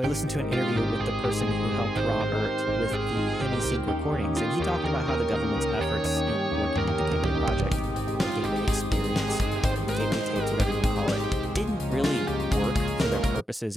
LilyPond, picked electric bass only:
\new Staff \with { instrumentName = "Picked electric bass" } { \clef bass \time 4/4 \key aes \major \tempo 4 = 125 aes,,8 aes,,8. r16 aes,,8 aes,,8 aes,,8 aes,,8 g,,8 | aes,,8 aes,,8. r16 aes,,8 aes,,8 aes,,8 aes,,8 des,8 | ees,8 ees,8. r16 ees,8 ees,8 ees,8 ees,8 des,8 | ees,8 ees,8. r16 ees,8 ees,8 ees,8 ees,8 g,,8 |
aes,,8 aes,,8. r16 aes,,8 aes,,8 aes,,8 aes,,8 g,,8 | aes,,8 aes,,8. r16 aes,,8 aes,,8 aes,,8 aes,,8 c,8 | des,8 des,8. r16 des,8 des,8 des,8 des,8 c,8 | }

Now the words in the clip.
I listened to an interview with the person who helped Robert with the HemiSync recordings, and he talked about how the government's efforts in working with the Gateway Project or Gateway Experience, uh, Gateway tapes, whatever you want to call it, didn't really work for their purposes